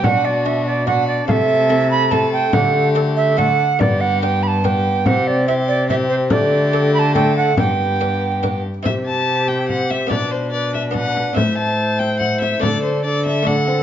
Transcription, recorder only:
0.04 F#5
0.25 D5
0.46 E5
0.66 D5
0.88 F#5
1.07 D5
1.28 E5 F5
1.91 B5
2.11 A5
2.32 G5
2.53 F#5
3.16 E5
3.38 F#5
3.80 D5
4.01 F#5
4.22 G5
4.43 B5
4.47 A5
4.65 G5
5.06 F#5
5.27 D5
5.48 E5
5.68 D5
5.89 E5
6.09 C5
6.31 D5
6.94 B5
6.99 A5
7.15 G5
7.37 F#5
7.58 G5
8.86 G4 A4
10.12 B4 C5
10.53 B4
10.95 B4
11.37 C5
12.63 A4
13.05 A4
13.48 A4

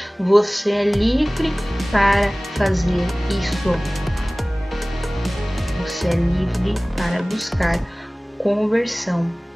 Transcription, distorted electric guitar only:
1.26 A#3 D#4 F#4
2.44 A#3 D#4 F#4
2.99 A#3 D#4 F#4
4.17 A#3 D#4 F#4
4.71 A#3 D#4 F#4
5.90 A#3 D#4 F#4

